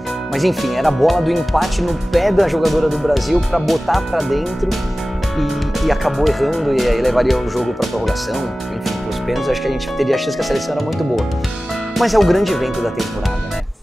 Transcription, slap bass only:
0.06 0.25 B1 medium
0.32 0.51 B1 medium
0.58 0.77 B1 medium
0.84 1.03 B1 medium
1.10 1.29 B1 loud
1.36 1.54 B1 medium
1.61 1.80 B1 medium
1.87 2.06 B1 medium
2.13 2.32 B1 medium
2.39 2.58 B1 medium
2.65 2.84 B1 medium
2.91 3.09 B1 medium
3.17 3.35 B1 medium
3.42 3.61 B1 medium
3.68 3.87 B1 medium
3.94 4.13 B1 medium
4.20 4.39 B1 medium
4.46 4.65 B1 medium
4.72 4.90 B1 loud
4.98 5.16 B1 medium
5.24 5.42 A1 medium
5.49 5.68 A1 medium
5.75 5.94 A1 medium
6.01 6.20 A1 medium
6.27 6.46 A1 loud
6.53 6.72 A1 medium
6.79 6.97 A1 medium
7.05 7.23 A1 medium
7.30 7.49 B1 loud
7.56 7.75 B1 medium
7.82 8.01 B1 loud
8.08 8.27 B1 medium
8.34 8.53 B1 loud
8.60 8.78 B1 medium
8.86 9.04 B1 loud
9.12 9.30 B1 medium
11.44 11.63 A1 medium
11.70 11.89 A1 medium
11.96 12.15 A1 medium
12.22 12.41 A1 loud
12.48 12.66 A1 loud
12.74 12.92 A1 medium
12.99 13.18 A1 loud
13.25 13.61 G#1 medium

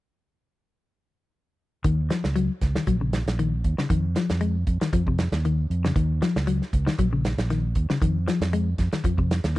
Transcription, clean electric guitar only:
1.84 2.00 D#3 medium
2.10 2.26 F3 medium
2.36 2.51 F#3 medium
2.76 2.83 D#3 medium
2.87 2.96 F#3 medium
3.01 3.17 C#3 medium
3.39 3.55 D#3 medium
3.79 3.86 C#3 medium
3.90 4.06 D#3 medium
4.17 4.32 F3 medium
4.41 4.57 G#3 medium
4.82 4.89 D#3 medium
4.93 5.02 F3 medium
5.08 5.23 C3 medium
5.45 5.60 D#3 medium
5.85 5.92 C#3 medium
5.96 6.11 D#3 medium
6.22 6.37 F3 medium
6.47 6.63 F#3 medium
6.87 6.94 D#3 medium
6.99 7.07 F#3 medium
7.13 7.28 C#3 medium
7.50 7.66 D#3 medium
7.90 7.97 C#3 medium
8.02 8.17 D#3 medium
8.28 8.43 F3 medium
8.53 8.69 G#3 medium
8.93 9.00 D#3 medium
9.05 9.13 F3 medium
9.19 9.34 C3 medium

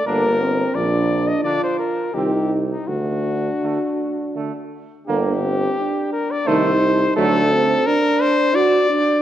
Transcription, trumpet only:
0.07 0.76 A#4 loud
0.75 1.30 D5 loud
1.28 1.44 D#5 loud
1.44 1.61 D5 loud
1.64 1.78 C5 loud
1.79 2.16 A#4 medium
2.14 2.55 G4 medium
2.72 2.89 D#4 medium
2.87 4.71 F#4 medium
5.07 6.09 G4 loud
6.12 6.33 A#4 loud
6.31 6.49 D5 loud
6.47 7.16 C5 loud
7.17 7.88 A4 loud
7.86 8.23 A#4 loud
8.21 8.57 C5 loud
8.55 9.21 D5 loud

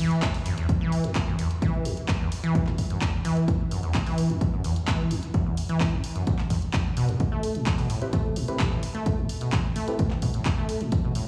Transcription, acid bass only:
0.00 0.24 E3 medium
0.22 0.32 E2 medium
0.46 0.56 F#2 medium
0.58 0.67 E2 medium
0.81 1.06 E3 loud
1.04 1.14 E2 medium
1.27 1.37 F#2 medium
1.39 1.49 E2 medium
1.62 1.87 E3 loud
1.85 1.95 E2 medium
2.09 2.18 F#2 medium
2.20 2.30 E2 medium
2.44 2.68 E3 loud
2.67 2.76 E2 medium
2.90 3.00 F#2 medium
3.02 3.11 E2 medium
3.25 3.50 E3 loud
3.48 3.58 E2 medium
3.71 3.81 F#2 medium
3.83 3.93 E2 medium
4.06 4.31 E3 loud
4.30 4.39 E2 medium
4.53 4.62 F#2 medium
4.64 4.74 E2 medium
4.88 5.12 E3 loud
5.11 5.21 E2 medium
5.34 5.44 F#2 medium
5.46 5.55 E2 medium
5.69 5.94 E3 loud
5.93 6.02 E2 medium
6.16 6.25 F#2 medium
6.27 6.37 E2 medium
6.50 6.57 E2 loud
6.74 6.80 E2 loud
6.97 7.10 B2 loud
7.09 7.15 E2 loud
7.32 7.57 A3 loud
7.55 7.65 A2 medium
7.78 7.88 B2 medium
7.90 8.00 A2 medium
8.13 8.38 A3 loud
8.36 8.46 A2 medium
8.59 8.69 B2 medium
8.71 8.81 A2 medium
8.95 9.19 A3 loud
9.18 9.27 A2 medium
9.41 9.51 B2 medium
9.53 9.62 A2 medium
9.76 10.01 A3 loud
9.99 10.09 A2 medium
10.22 10.32 B2 medium
10.34 10.44 A2 medium
10.57 10.82 A3 loud
10.81 10.90 A2 medium
11.04 11.14 B2 medium
11.15 11.25 A2 medium

